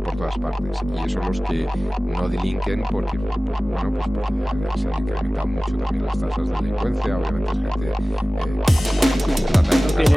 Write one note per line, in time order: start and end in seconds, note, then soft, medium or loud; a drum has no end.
0.00 3.11 G1 medium
3.13 8.66 G#1 medium
8.68 9.53 G1 loud
8.68 kick loud
8.68 closed hi-hat medium
8.68 crash loud
8.76 closed hi-hat soft
8.85 snare medium
8.85 closed hi-hat medium
9.02 snare loud
9.02 closed hi-hat medium
9.02 closed hi-hat loud
9.11 snare medium
9.19 closed hi-hat medium
9.28 snare soft
9.37 closed hi-hat medium
9.37 closed hi-hat loud
9.46 snare soft
9.54 10.14 G1 medium
9.54 kick loud
9.54 closed hi-hat medium
9.63 snare soft
9.71 snare loud
9.71 closed hi-hat loud
9.81 snare soft
9.89 closed hi-hat medium
10.06 kick loud
10.06 closed hi-hat loud
10.06 closed hi-hat medium